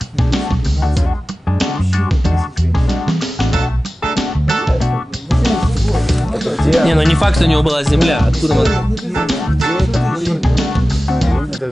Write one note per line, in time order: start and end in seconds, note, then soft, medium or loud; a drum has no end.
0.01 muted clean electric guitar stroke soft
0.01 muted fingered electric bass stroke soft
0.01 closed hi-hat medium
0.01 muted conga soft
0.19 0.29 B2 loud
0.19 0.31 A3 medium
0.19 0.32 D4 soft
0.19 0.31 G#4 medium
0.19 kick medium
0.19 snare soft
0.32 0.52 A3 medium
0.32 0.53 D4 medium
0.32 0.53 F#4 medium
0.32 snare loud
0.32 closed hi-hat medium
0.32 high conga medium
0.51 0.62 B1 medium
0.51 kick medium
0.51 snare soft
0.51 high conga medium
0.65 0.83 C#2 medium
0.65 muted clean electric guitar stroke soft
0.65 snare soft
0.65 open hi-hat medium
0.82 0.97 D2 medium
0.82 0.96 A3 medium
0.82 0.95 D4 medium
0.82 0.95 F#4 medium
0.96 1.11 E2 loud
0.96 1.18 G#3 medium
0.96 1.15 D4 medium
0.96 1.14 F#4 medium
0.96 kick loud
0.96 closed hi-hat medium
0.96 muted conga medium
1.15 muted clean electric guitar stroke soft
1.29 muted clean electric guitar stroke soft
1.29 closed hi-hat medium
1.29 muted conga medium
1.47 1.58 F#2 medium
1.47 1.59 G#3 soft
1.47 1.60 D4 medium
1.47 1.59 G#4 medium
1.60 1.80 G#3 medium
1.60 1.79 D4 medium
1.60 1.78 F#4 medium
1.60 muted fingered electric bass stroke medium
1.60 snare loud
1.60 closed hi-hat loud
1.60 high conga medium
1.79 2.04 F#2 medium
1.79 muted clean electric guitar stroke soft
1.93 2.09 G#3 medium
1.93 2.09 D4 medium
1.93 2.10 F#4 medium
1.93 closed hi-hat medium
2.11 muted clean electric guitar stroke soft
2.11 kick medium
2.11 snare soft
2.24 2.39 E2 medium
2.24 2.45 G#3 medium
2.24 2.45 D4 medium
2.24 2.46 F#4 medium
2.24 closed hi-hat medium
2.24 low conga medium
2.56 2.71 E2 medium
2.56 muted clean electric guitar stroke soft
2.56 closed hi-hat medium
2.56 muted conga soft
2.74 2.86 B2 medium
2.74 2.86 G#3 soft
2.74 2.87 D4 medium
2.74 2.87 G#4 medium
2.74 kick medium
2.74 snare soft
2.88 3.08 G#3 medium
2.88 3.09 D4 medium
2.88 3.09 F#4 medium
2.88 snare soft
2.88 closed hi-hat medium
2.88 high conga medium
3.07 3.18 E3 medium
3.07 snare medium
3.07 high conga medium
3.21 muted clean electric guitar stroke soft
3.21 snare medium
3.21 open hi-hat medium
3.39 3.50 A1 medium
3.39 3.52 G#3 soft
3.39 3.52 D4 medium
3.39 3.52 F#4 medium
3.39 snare loud
3.52 3.78 B1 loud
3.52 3.65 F#3 loud
3.52 3.74 A3 medium
3.52 3.71 D4 medium
3.52 3.65 D4 loud
3.52 3.69 F#4 loud
3.52 3.65 A4 loud
3.52 kick loud
3.52 closed hi-hat medium
3.52 tambourine soft
3.52 muted conga medium
3.70 muted clean electric guitar stroke soft
3.85 muted clean electric guitar stroke soft
3.85 closed hi-hat medium
3.85 tambourine medium
3.85 muted conga medium
4.02 4.12 F#3 medium
4.02 4.14 A3 medium
4.02 4.16 D4 medium
4.02 4.12 D4 medium
4.02 4.15 G#4 medium
4.02 4.12 A4 medium
4.02 muted fingered electric bass stroke soft
4.16 4.36 A3 medium
4.16 4.35 D4 medium
4.16 4.34 F#4 medium
4.16 muted fingered electric bass stroke soft
4.16 snare loud
4.16 closed hi-hat medium
4.16 tambourine medium
4.16 high conga medium
4.35 4.46 D2 medium
4.35 muted clean electric guitar stroke soft
4.48 4.69 F#3 medium
4.48 4.65 A3 medium
4.48 4.65 D4 medium
4.48 4.70 D4 loud
4.48 4.65 F#4 medium
4.48 4.70 A4 loud
4.48 closed hi-hat medium
4.48 tambourine medium
4.48 low conga medium
4.66 4.78 B1 medium
4.66 muted clean electric guitar stroke soft
4.66 kick medium
4.66 snare soft
4.80 4.95 B2 loud
4.80 5.01 A3 medium
4.80 5.01 D4 medium
4.80 5.01 F#4 medium
4.80 closed hi-hat medium
5.13 muted clean electric guitar stroke soft
5.13 muted fingered electric bass stroke soft
5.13 closed hi-hat medium
5.13 tambourine soft
5.13 muted conga soft
5.31 5.42 B2 medium
5.31 5.43 A3 soft
5.31 5.44 D4 medium
5.31 5.44 G#4 medium
5.31 kick medium
5.31 snare soft
5.44 5.65 A3 medium
5.44 5.65 D4 medium
5.44 5.65 F#4 medium
5.44 snare loud
5.44 closed hi-hat medium
5.44 tambourine loud
5.44 high conga medium
5.62 5.74 B1 medium
5.62 kick loud
5.62 snare soft
5.62 high conga medium
5.77 5.95 G#1 medium
5.77 muted clean electric guitar stroke soft
5.77 snare soft
5.77 open hi-hat medium
5.77 tambourine soft
5.95 6.06 A1 medium
5.95 6.07 A3 soft
5.95 6.08 D4 medium
5.95 6.08 F#4 medium
6.08 6.23 B1 loud
6.08 6.29 A3 medium
6.08 6.26 D4 medium
6.08 6.25 F#4 medium
6.08 kick loud
6.08 closed hi-hat medium
6.08 tambourine medium
6.08 muted conga medium
6.26 muted clean electric guitar stroke soft
6.41 muted clean electric guitar stroke soft
6.41 closed hi-hat medium
6.41 tambourine medium
6.41 muted conga medium
6.59 6.70 D2 medium
6.59 6.72 A3 medium
6.59 6.72 D4 medium
6.59 6.72 G#4 medium
6.72 6.93 A3 medium
6.72 6.91 D4 loud
6.72 6.90 F#4 medium
6.72 muted fingered electric bass stroke soft
6.72 snare loud
6.72 closed hi-hat loud
6.72 tambourine medium
6.72 high conga medium
6.91 7.16 D2 medium
6.91 muted clean electric guitar stroke soft
7.05 7.21 A3 medium
7.05 7.21 D4 medium
7.05 7.22 F#4 medium
7.05 closed hi-hat medium
7.05 tambourine soft
7.23 muted clean electric guitar stroke soft
7.23 kick medium
7.23 snare soft
7.36 7.62 B1 loud
7.36 7.58 A3 medium
7.36 7.59 D4 medium
7.36 7.59 F#4 loud
7.36 closed hi-hat medium
7.36 low conga medium
7.68 muted clean electric guitar stroke soft
7.68 closed hi-hat medium
7.86 7.98 B1 medium
7.86 7.99 A3 medium
7.86 7.99 D4 soft
7.86 7.99 G#4 medium
7.86 kick medium
7.86 snare soft
8.00 8.22 A3 medium
8.00 8.23 D4 medium
8.00 8.23 F#4 loud
8.00 snare loud
8.00 closed hi-hat medium
8.00 tambourine loud
8.00 high conga medium
8.19 8.30 B2 loud
8.19 kick medium
8.19 snare soft
8.19 high conga medium
8.33 muted clean electric guitar stroke soft
8.33 snare soft
8.33 open hi-hat medium
8.33 tambourine medium
8.51 8.62 A1 medium
8.51 8.64 A3 medium
8.51 8.64 D4 medium
8.51 8.64 F#4 medium
8.65 8.77 F#3 loud
8.65 8.85 A3 medium
8.65 8.77 D4 loud
8.65 8.84 D4 medium
8.65 8.83 F#4 medium
8.65 8.77 A4 loud
8.65 kick loud
8.65 closed hi-hat medium
8.65 tambourine medium
8.65 muted conga soft
8.84 muted clean electric guitar stroke soft
8.97 muted clean electric guitar stroke soft
8.97 closed hi-hat medium
8.97 tambourine medium
8.97 muted conga medium
9.14 9.24 F#3 medium
9.14 9.29 A3 soft
9.14 9.24 D4 medium
9.14 9.29 D4 medium
9.14 9.28 G#4 medium
9.14 9.24 A4 medium
9.14 muted fingered electric bass stroke medium
9.29 9.51 A3 medium
9.29 9.48 D4 loud
9.29 9.48 F#4 medium
9.29 muted fingered electric bass stroke medium
9.29 snare loud
9.29 closed hi-hat loud
9.29 tambourine medium
9.29 high conga medium
9.48 9.58 D2 medium
9.48 muted clean electric guitar stroke soft
9.60 9.82 F#3 loud
9.60 9.78 A3 medium
9.60 9.82 D4 loud
9.60 9.78 D4 medium
9.60 9.82 A4 loud
9.60 closed hi-hat medium
9.60 tambourine soft
9.60 low conga medium
9.64 9.79 F#4 medium
9.80 9.91 B1 loud
9.80 muted clean electric guitar stroke soft
9.80 kick medium
9.80 snare soft
9.93 10.08 B2 medium
9.93 10.14 A3 medium
9.93 10.14 D4 loud
9.93 10.15 F#4 loud
9.93 closed hi-hat medium
9.93 tambourine soft
10.25 muted fingered electric bass stroke soft
10.25 muted clean electric guitar stroke soft
10.25 closed hi-hat medium
10.25 tambourine soft
10.25 muted conga soft
10.43 10.54 B2 medium
10.43 10.57 A3 medium
10.43 10.57 D4 medium
10.43 10.56 G#4 medium
10.43 kick medium
10.43 snare soft
10.57 10.78 A3 medium
10.57 10.78 D4 medium
10.57 10.78 F#4 medium
10.57 snare loud
10.57 closed hi-hat medium
10.57 tambourine loud
10.57 high conga medium
10.75 10.90 B1 medium
10.75 kick loud
10.75 snare soft
10.75 high conga medium
10.90 11.08 C#2 medium
10.90 muted clean electric guitar stroke soft
10.90 snare soft
10.90 open hi-hat medium
10.90 tambourine soft
11.08 11.18 D2 medium
11.08 11.21 A3 medium
11.08 11.21 D4 medium
11.08 11.20 F#4 medium
11.21 11.35 E2 loud
11.21 11.43 G#3 medium
11.21 11.40 D4 medium
11.21 11.39 F#4 medium
11.21 kick loud
11.21 closed hi-hat medium
11.21 tambourine medium
11.21 muted conga medium
11.40 muted clean electric guitar stroke soft
11.53 muted clean electric guitar stroke soft
11.53 closed hi-hat medium
11.53 tambourine medium
11.53 muted conga medium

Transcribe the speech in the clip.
написано 15 мужчин и 10 женщин. Хозяйство было. Хозяйство. Много. Где? Не, ну не факт, что у него была земля. Откуда История он? Где это это